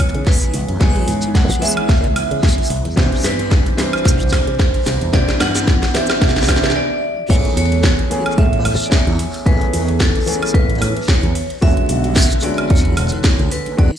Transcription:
Already playing: grand piano E3 G#3 B3 C#4 G#4
0.00 vibraphone C#5, kick, open hi-hat, high woodblock
0.14 picked electric bass C#3, closed hi-hat
0.27 vibraphone B4, kick, snare, closed hi-hat
0.42 closed hi-hat
0.54 picked electric bass C#2, open hi-hat
0.68 picked electric bass F#2, closed hi-hat
0.80 picked electric bass C#2, grand piano E3 G#3 B3 C#4 G#4, vibraphone C#5, kick, snare, closed hi-hat
0.96 closed hi-hat
1.08 picked electric bass G#2, open hi-hat
1.23 closed hi-hat
1.35 vibraphone F#5, kick, snare, closed hi-hat
1.50 closed hi-hat
1.61 grand piano E3 G#3 B3 C#4 G#4, vibraphone E5, open hi-hat
1.77 closed hi-hat, high woodblock
1.89 picked electric bass C#2, kick, snare, closed hi-hat
2.04 closed hi-hat
2.16 open hi-hat, high woodblock
2.31 picked electric bass C#3, closed hi-hat
2.43 kick, snare, closed hi-hat
2.58 closed hi-hat
2.70 picked electric bass C2, open hi-hat
2.85 picked electric bass E2, closed hi-hat
2.96 picked electric bass C2, grand piano E3 B3 C4 D4 G4, kick, snare, closed hi-hat
3.12 closed hi-hat
3.24 picked electric bass G2, vibraphone B4, snare, open hi-hat
3.39 closed hi-hat
3.51 kick, snare, closed hi-hat
3.66 closed hi-hat
3.77 grand piano E3 G3 C4 D4 G4, vibraphone C5, snare, open hi-hat
3.93 closed hi-hat, high woodblock
4.05 picked electric bass C2, kick, snare, closed hi-hat
4.20 closed hi-hat
4.32 kick, snare, open hi-hat, high woodblock
4.47 picked electric bass C3, closed hi-hat
4.59 kick, snare, closed hi-hat
4.74 closed hi-hat
4.86 picked electric bass C2, snare, open hi-hat
5.01 picked electric bass E2, closed hi-hat
5.13 picked electric bass C2, grand piano E3 B3 C4 D4 G4, vibraphone D5, kick, snare, closed hi-hat
5.28 snare, closed hi-hat
5.40 picked electric bass G2, vibraphone F#5, snare, open hi-hat, high woodblock
5.55 snare, closed hi-hat
5.68 kick, snare, closed hi-hat
5.83 snare, closed hi-hat
5.94 grand piano E3 B3 C4 D4 G4, vibraphone E5, snare, open hi-hat
6.10 snare, closed hi-hat, high woodblock
6.22 picked electric bass C2, kick, snare, closed hi-hat
6.29 snare
6.36 snare, closed hi-hat
6.43 snare
6.48 grand piano E3 B3 C4 D4 G4, kick, snare, open hi-hat, high woodblock
6.56 snare
6.62 picked electric bass C3, grand piano E3 B3 C4 D4 G4, snare, closed hi-hat
6.70 snare
6.76 vibraphone D5
7.29 picked electric bass A1, grand piano E3 A3 B3 C#4 G#4, vibraphone C#5, kick, closed hi-hat, crash
7.45 closed hi-hat
7.57 picked electric bass E2, vibraphone C#5, open hi-hat
7.72 closed hi-hat
7.84 kick, snare, closed hi-hat
7.99 closed hi-hat
8.10 grand piano E3 A3 B3 C#4 G#4, open hi-hat
8.26 closed hi-hat, high woodblock
8.38 picked electric bass A1, vibraphone E5, kick, closed hi-hat
8.53 closed hi-hat
8.65 picked electric bass A2, open hi-hat, high woodblock
8.80 closed hi-hat
8.86 vibraphone D5
8.92 vibraphone C#5, kick, snare, closed hi-hat
9.07 picked electric bass E2, closed hi-hat
9.19 open hi-hat
9.34 closed hi-hat
9.46 picked electric bass A1, grand piano E3 A3 B3 C#4 G#4, vibraphone B4, kick, closed hi-hat
9.61 closed hi-hat
9.73 picked electric bass E2, open hi-hat
9.88 closed hi-hat
10.00 vibraphone A4, kick, snare, closed hi-hat
10.15 closed hi-hat
10.26 grand piano E3 A3 B3 C#4 G#4, open hi-hat
10.42 closed hi-hat, high woodblock
10.54 picked electric bass A1, vibraphone B4, kick, closed hi-hat
10.70 closed hi-hat
10.81 picked electric bass A2, open hi-hat, high woodblock
10.97 closed hi-hat
11.08 vibraphone C#5, kick, snare, closed hi-hat
11.23 picked electric bass E2, closed hi-hat
11.35 open hi-hat
11.50 closed hi-hat
11.61 picked electric bass E2, grand piano D3 G#3 B3 C#4 F#4, vibraphone E5, kick, closed hi-hat
11.77 closed hi-hat
11.89 picked electric bass B1, open hi-hat
12.04 closed hi-hat
12.16 kick, snare, closed hi-hat
12.31 closed hi-hat
12.42 grand piano D3 G#3 B3 C#4 F#4, vibraphone D5, open hi-hat
12.58 closed hi-hat, high woodblock
12.70 picked electric bass E2, vibraphone C#5, kick, closed hi-hat
12.85 closed hi-hat
12.97 picked electric bass E1, open hi-hat, high woodblock
13.12 closed hi-hat
13.24 kick, snare, closed hi-hat
13.39 picked electric bass D2, closed hi-hat
13.51 vibraphone B4, open hi-hat
13.66 closed hi-hat
13.77 picked electric bass E2, grand piano C#3 D3 G#3 B3 F#4, vibraphone D5, kick, closed hi-hat

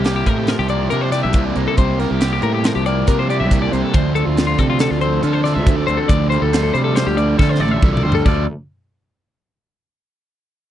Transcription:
Already playing: fingered electric bass C2, clean electric guitar C3 A#3 G4
0.04 overdriven electric guitar C3 G3 A#3 E4 G4, clean electric guitar G4, snare, closed hi-hat
0.16 clean electric guitar G4
0.26 fingered electric bass A2, clean electric guitar A#4, kick, closed hi-hat
0.38 clean electric guitar G4
0.47 clean electric guitar F3 A#4, snare, closed hi-hat
0.59 fingered electric bass C2, clean electric guitar G4
0.69 clean electric guitar A#3 D5, overdriven electric guitar A#3 E4 G4, closed hi-hat
0.90 fingered electric bass C3, overdriven electric guitar G3 A#3 E4 G4, clean electric guitar D4 A#4, closed hi-hat
1.02 clean electric guitar C5
1.11 overdriven electric guitar A#3 E4 G4, clean electric guitar G4 D5, snare, closed hi-hat
1.23 fingered electric bass C2, clean electric guitar E5
1.33 overdriven electric guitar C3 G3 A#3 E4 G4, clean electric guitar C3, kick, closed hi-hat
1.45 clean electric guitar D5
1.55 fingered electric bass C2, clean electric guitar A#3 C5, overdriven electric guitar A#3 E4 G4, closed hi-hat
1.68 clean electric guitar A4
1.77 fingered electric bass C2, clean electric guitar C3 C5, overdriven electric guitar C3 G3 A#3 E4 G4, kick, closed hi-hat
2.00 clean electric guitar A#3 A#4, overdriven electric guitar A#3 E4 G4, snare, closed hi-hat
2.11 fingered electric bass C2, clean electric guitar G4
2.21 overdriven electric guitar C3 G3 A#3 E4 G4, clean electric guitar G4, snare, closed hi-hat
2.33 clean electric guitar G4
2.42 fingered electric bass A2, clean electric guitar A#4, closed hi-hat
2.54 clean electric guitar G4
2.64 clean electric guitar F3 A#4, snare, closed hi-hat
2.75 fingered electric bass C2, clean electric guitar G4
2.86 clean electric guitar A#3 D5, overdriven electric guitar A#3 E4 G4, closed hi-hat
3.07 fingered electric bass C3, overdriven electric guitar G3 A#3 E4 G4, clean electric guitar D4 A#4, kick, closed hi-hat
3.19 clean electric guitar C5
3.29 overdriven electric guitar A#3 E4 G4, clean electric guitar G4 D5, closed hi-hat
3.40 fingered electric bass C2, clean electric guitar E5
3.51 clean electric guitar A#2, overdriven electric guitar C3 G3 A#3 E4 G4, kick, closed hi-hat
3.62 clean electric guitar D5
3.72 fingered electric bass C2, clean electric guitar C3 C5, overdriven electric guitar A#3 E4 G4, closed hi-hat
3.82 clean electric guitar A4
3.94 clean electric guitar D2 C5, fingered electric bass D2, overdriven electric guitar D3 F3 A3 D4, kick, closed hi-hat
4.15 overdriven electric guitar F3 A3 D4, clean electric guitar C4 A4, closed hi-hat
4.26 fingered electric bass D2, clean electric guitar F4
4.37 overdriven electric guitar D3 F3 A3 D4, snare, closed hi-hat
4.47 clean electric guitar F4
4.58 fingered electric bass C3, clean electric guitar C4 A4, kick, closed hi-hat
4.70 clean electric guitar F4
4.79 clean electric guitar D3 A4, snare, closed hi-hat
4.91 fingered electric bass D2, clean electric guitar F4
5.01 overdriven electric guitar F3 A3 D4, clean electric guitar C4 C5, closed hi-hat
5.22 overdriven electric guitar D3 F3 A3 D4, fingered electric bass D3, clean electric guitar F4 A4, closed hi-hat
5.33 clean electric guitar C5
5.44 overdriven electric guitar F3 A3 D4, clean electric guitar A4 D5, snare, closed hi-hat
5.54 fingered electric bass D2, clean electric guitar E5
5.65 clean electric guitar D2, overdriven electric guitar D3 F3 A3, kick, closed hi-hat
5.69 overdriven electric guitar D4
5.76 clean electric guitar D5
5.87 fingered electric bass D2, overdriven electric guitar F3 A3 D4, clean electric guitar C4 C5, closed hi-hat
5.97 clean electric guitar A4
6.08 fingered electric bass D2, clean electric guitar D2 D5, overdriven electric guitar D3 F3 A3 D4, kick, closed hi-hat
6.30 overdriven electric guitar F3 A3 D4, clean electric guitar G3 C5, closed hi-hat
6.42 fingered electric bass D2, clean electric guitar A4
6.53 overdriven electric guitar D3 F3 A3 D4, clean electric guitar C5, snare, closed hi-hat
6.63 clean electric guitar A4
6.74 fingered electric bass C3, clean electric guitar G3 C5, closed hi-hat
6.84 clean electric guitar A4
6.94 clean electric guitar D3 C5, snare, closed hi-hat
7.07 fingered electric bass D2, clean electric guitar G4
7.17 overdriven electric guitar F3 A3 D4, clean electric guitar G3 D5, closed hi-hat
7.39 overdriven electric guitar D3 F3 A3 D4, fingered electric bass D3, clean electric guitar F4 A4, kick, snare
7.49 clean electric guitar C5
7.55 snare
7.60 fingered electric bass A1, overdriven electric guitar F3 A3 D4, clean electric guitar A4 D5
7.68 clean electric guitar E5, high tom
7.82 fingered electric bass C2, clean electric guitar D2, overdriven electric guitar D3 F3 A3 D4, kick, mid tom
7.93 clean electric guitar D5
7.97 mid tom
8.03 fingered electric bass D2, clean electric guitar G3 C5, overdriven electric guitar A3 D4
8.08 overdriven electric guitar F3
8.12 clean electric guitar A4, floor tom
8.25 fingered electric bass D2, clean electric guitar D2 D3 G3 F4 A4 D5, overdriven electric guitar D3 F3 A3 D4, kick, crash

